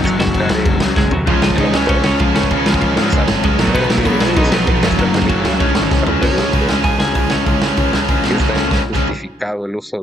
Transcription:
<<
  \new Staff \with { instrumentName = "Lead electric guitar" } { \time 4/4 \key des \mixolydian \tempo 4 = 194 <ges ges'>8 <ges ges'>2~ <ges ges'>8 <aes aes'>8 <ges ges'>8 | <f f'>8 <f f'>8 <ees' ees''>8 <des' des''>8 <des' des''>8 <des' des''>8 <f f'>8 <des' des''>8~ | <des' des''>8 <f f'>8 <f f'>4 r4 <aes aes'>8 <ges ges'>8 | <ces' ces''>8 <bes bes'>4 <aes aes'>16 <ges ges'>16 <ees' ees''>8 <f f'>4. |
<ges ges'>4 <ges ges'>4 <des' des''>4. r8 | <des' des''>2 <aes' aes''>8 <aes' aes''>4 <des' des''>8~ | <des' des''>2. r4 | r1 | }
  \new Staff \with { instrumentName = "Overdriven electric guitar" } { \clef bass \time 4/4 \key des \mixolydian <ges, des ges>4 <ges, des ges>4. <ges, des ges>4 r8 | <des aes des'>4. <des aes des'>4. <des aes des'>4 | <des aes des'>4. <des aes des'>4. <des aes des'>8 <ces ges ces'>8~ | <ces ges ces'>4 <ces ges ces'>4. <ces ges ces'>4 <ges, des ges>8~ |
<ges, des ges>4 <ges, des ges>4 <des aes des'>4. <des aes des'>8 | <des aes des'>8 <des aes des'>8 <des aes des'>8 <des aes des'>8 <des aes des'>8 <des aes des'>8 <des aes des'>8 <des aes des'>8 | <des aes des'>8 <des aes des'>8 <des aes des'>8 <des aes des'>8 <des aes des'>8 <des aes des'>8 <des aes des'>8 <des aes des'>8 | <des aes des'>16 r8 <des aes des'>8 r2 r8. | }
  \new Staff \with { instrumentName = "Distorted electric guitar" } { \clef bass \time 4/4 \key des \mixolydian r1 | <des f aes des'>2~ <des f aes des'>8 <des f aes des'>8 <des f aes des'>4 | <des f aes des'>2~ <des f aes des'>8 <des f aes des'>8 <des f aes des'>8 <ces ges ces' ees'>8~ | <ces ges ces' ees'>2 <ces ges ces' ees'>8 <ces ges ces' ees'>4 <ges, des ges bes des'>8~ |
<ges, des ges bes des'>2 <des f aes des'>2 | <des f aes des'>8 <des f aes des'>8 <des f aes des'>8 <des f aes des'>8 <des f aes des'>8 <des f aes des'>8 <des f aes des'>8 <des f aes des'>8 | <des f aes des'>8 <des f aes des'>8 <des f aes des'>8 <des f aes des'>8 <des f aes des'>8 <des f aes des'>8 <des f aes des'>8 <des f aes des'>8 | <des f aes des'>16 r8 <des f aes des'>8 r2 r8. | }
  \new Staff \with { instrumentName = "Picked electric bass" } { \clef bass \time 4/4 \key des \mixolydian ges,,8 ges,,8 ges,,8 des,8 ges,,8 des,8 ges,,8 c,8 | des,8 des,8 des,8 des,8 des,8 des,8 des,8 des,8 | des,8 des,8 des,8 aes,8 des,8 aes,,8 des,8 ces,8 | ces,8 ces,8 ces,8 ces,8 ces,8 ces,8 ces,8 ges,,8 |
ges,,8 ges,,8 ges,,8 des,8 des,8 aes,,8 des,8 des,8 | des,4 des,8 des,8 des,8 des,8 des,8 des,8 | des,8 des,8 des,8 des,8 des,8 ces8 des,8 des,8 | des,16 r8 des,8 r2 r8. | }
  \new DrumStaff \with { instrumentName = "Drums" } \drummode { \time 4/4 <cymc bd>8 sn16 bd16 <cymc bd>8 sn8 <cymc bd>8 sn8 <bd sn>8 tomfh8 | <cymc bd>8 sn16 bd16 <cymc bd>8 sn8 <cymc bd>8 sn8 <cymc bd>8 sn16 bd16 | <cymc bd>8 sn16 bd16 <cymc bd>8 sn8 <cymc bd>8 sn8 <cymc bd>8 sn16 bd16 | <cymc bd>8 sn16 bd16 <cymc bd>8 sn8 <cymc bd>8 sn8 <cymc bd>8 sn16 bd16 |
<cymc bd>8 sn16 bd16 <cymc bd>8 sn8 <cymc bd>8 sn8 <bd sn>8 tomfh8 | <cymc bd>8 sn8 <hho bd>8 sn8 <hho bd>8 sn8 <hho bd>8 sn8 | <hho bd>8 sn8 <hho bd>8 sn8 <hho bd>8 sn8 <bd sn>8 sn8 | <bd sn>8. <cymc bd>16 r4 r4 r4 | }
>>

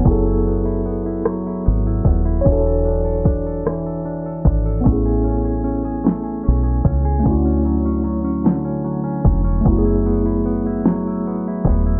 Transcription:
<<
  \new Staff \with { instrumentName = "Tine electric piano" } { \time 6/8 \key fis \minor \tempo 4. = 50 <b e' gis' a'>2. | <d' fis' a' cis''>2. | <b cis' e' gis'>2. | <a cis' e' fis'>2. |
<a b e' fis' gis'>2. | }
  \new Staff \with { instrumentName = "Clean electric guitar" } { \time 6/8 \key fis \minor fis16 e'16 b16 e'16 b16 e'16 fis16 e'16 b16 e'16 b16 e'16 | e16 a'16 d'16 a'16 d'16 a'16 e16 a'16 d'16 a'16 d'16 a'16 | a16 gis'16 cis'16 gis'16 cis'16 gis'16 a16 gis'16 cis'16 gis'16 cis'16 gis'16 | d16 cis'16 fis16 cis'16 fis16 cis'16 d16 cis'16 fis16 cis'16 fis16 cis'16 |
fis16 e'16 b16 e'16 b16 e'16 fis16 e'16 b16 e'16 b16 e'16 | }
  \new Staff \with { instrumentName = "Fingered electric bass" } { \clef bass \time 6/8 \key fis \minor fis,,2 gis,,8 dis,,8 | e,,2~ e,,8 gis,,8 | a,,2 b,,8 cis,8 | d,2~ d,8 eis,,8 |
fis,,2 gis,,8 dis,,8 | }
  \new DrumStaff \with { instrumentName = "Drums" } \drummode { \time 6/8 <hh bd>8 hh8 hh8 <hh ss>8 hh8 <hh bd>8 | <hh bd>8 hh8 <hh bd>8 <hh ss>8 hh8 <hh bd>8 | <hh bd>8 hh8 hh8 <hh sn>8 hh8 <hh bd>8 | <hh bd>8 hh8 hh8 <hh sn>8 hh8 <hh bd>8 |
<hh bd>8 hh8 hh8 <hh sn>8 hh8 <hh bd>8 | }
>>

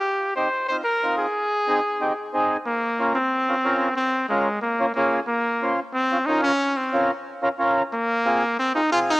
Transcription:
<<
  \new Staff \with { instrumentName = "Accordion" } { \time 4/4 \key bes \dorian \tempo 4 = 183 r4 <c' ees' g'>8 r8 <c' ees' f'>8 r8 <c' ees' f'>8 r8 | r4 <c' ees' aes'>8 r8 <c' ees' g'>8 r8 <c' ees' aes'>8 r8 | r4 <des' f' bes'>8 r4 <des' f' bes'>8 <des' f' bes'>8 r8 | r4 <des' f' bes'>8 r4 <des' f' bes'>8 <des' f' aes'>8 r8 |
r4 <des' f' c''>8 r4 <des' f' des''>8 <des' f' bes'>8 r8 | r4 <des' f' bes'>8 r4 <des' f' bes'>8 <des' f' bes'>8 r8 | r4 <c' f' aes'>8 r4 <c' f' aes'>8 <c' f' aes'>8 r8 | }
  \new Staff \with { instrumentName = "Trumpet" } { \time 4/4 \key bes \dorian g'4 c''4 c''8 bes'4 aes'8~ | aes'2.~ aes'8 r8 | bes4. c'2~ c'8 | c'4 aes4 bes4 bes8. r16 |
bes4. r8 c'4 ees'8 des'8~ | des'8 c'4 r2 r8 | bes2 c'8 ees'8 f'8 ees'8 | }
>>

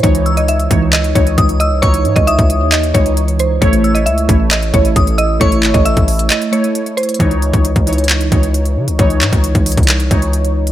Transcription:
<<
  \new Staff \with { instrumentName = "Synth bell" } { \time 4/4 \key cis \minor \tempo 4 = 134 r8 e'''2~ e'''8 dis'''8 e'''8 | cis'''4 dis'''2. | r8 e'''2~ e'''8 dis'''8 e'''8 | cis'''4 e'''4 r2 |
r1 | r1 | }
  \new Staff \with { instrumentName = "Synth pluck" } { \time 4/4 \key cis \minor cis''8. dis''16 e''4 dis''8 cis''4 dis''8 | cis''8. dis''16 e''4 dis''8 cis''4 bis'8 | cis''8. dis''16 e''4 dis''8 cis''4 dis''8 | cis''8. dis''16 e''4 dis''8 cis''4 bis'8 |
r1 | r1 | }
  \new Staff \with { instrumentName = "Synth keys" } { \time 4/4 \key cis \minor <e dis' cis''>8 r16 <e dis' cis''>8 r16 <e dis' cis''>8. r16 <e dis' cis''>4~ <e dis' cis''>16 r16 | <e dis' cis''>4. r4 <e dis' cis''>4~ <e dis' cis''>16 r16 | <a e' cis''>8 r16 <a e' cis''>8 r16 <a e' cis''>8. r16 <a e' cis''>4~ <a e' cis''>16 r16 | <a e' cis''>4. r4 <a e' cis''>4~ <a e' cis''>16 r16 |
<e dis' cis''>8 r16 <e dis' cis''>8 r16 <e dis' cis''>8. r16 <e dis' cis''>4~ <e dis' cis''>16 r16 | <e dis' cis''>4. r4 <e dis' cis''>4~ <e dis' cis''>16 r16 | }
  \new Staff \with { instrumentName = "808-style bass" } { \clef bass \time 4/4 \key cis \minor cis,4. cis,4 cis,8 cis,8. bis,,16 | cis,8 gis,16 cis,8 cis,8 dis,8. cis,4. | a,,4 cis,8 a,,4 a,,8 a,,4 | a,,8 gis,,16 a,,8 a,,8. r2 |
cis,8. cis,8 cis,4~ cis,16 cis,4 cis16 cis,16 | cis,8 gis,16 cis,8 cis,8 bis,,8. cis,4. | }
  \new DrumStaff \with { instrumentName = "Drums" } \drummode { \time 4/4 <hh bd>16 hh16 hh16 hh16 hh16 hh16 <hh bd>8 <hc hh>16 hh16 <hh bd>16 hh16 <hh bd>16 hh16 hh8 | <hh bd>16 hh16 hh16 <hh bd>16 hh16 <hh bd>16 hh8 <hc hh>16 hh16 <hh bd>16 hh16 hh16 hh16 hh8 | <hh bd>16 hh16 hh16 hh16 hh16 hh16 <hh bd>8 <hc hh>16 hh16 <hh bd>16 hh16 <hh bd>16 hh16 hh8 | <hh bd>16 hh16 <hc hh>16 <hh bd>16 hh16 <hh bd>16 <hh hho>16 hh16 <hc hh>16 hh16 hh16 hh16 hh16 hh16 hh32 hh32 hh32 hh32 |
<hh bd>16 hh16 hh16 <hh bd>16 hh16 <hh bd>16 hh32 hh32 hh32 hh32 <hc hh>16 hh16 <hh bd>16 hh16 hh16 hh8 hh16 | <hh bd>16 hh16 <hc hh>16 <hh bd>16 hh16 <hh bd>16 <hh hho>32 hh32 <hh bd>32 hh32 <hc hh>16 hh16 <hh bd>16 hh16 hh16 hh8 hh16 | }
>>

